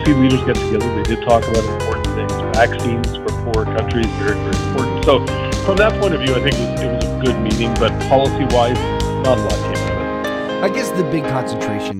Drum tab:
CC |----------------|----------------|x---------------|----------------|
HH |x-x-x-x-x-xxx-x-|x-x-x-x-x-x-----|--x-x-x-x-x-x-x-|x-x-x-x-x-x-x-x-|
SD |----o-------o---|----o-----------|----o-------o---|----o-------o-o-|
T1 |----------------|------------o---|----------------|----------------|
T2 |----------------|--------------o-|----------------|----------------|
FT |--o-------o----o|--o-------o----o|--o-------o----o|--o-------o----o|
BD |o---o---o---o---|o---o---o---o---|o---o---o---o-o-|----o---o---o-o-|

CC |----------------|----------------|
HH |x-x-xxx-x-xxx-x-|----------------|
SD |----o-------o-o-|----------------|
T1 |----------------|----------------|
T2 |----------------|----------------|
FT |--o---o---o----o|----------------|
BD |----o---o---o---|----------------|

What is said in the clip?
see leaders get together. They did talk about important things, vaccines for poor countries, very very important. So, from that point of view, I think it was it was a good meeting. But policy wise, not a lot came out of it. I guess the big concentration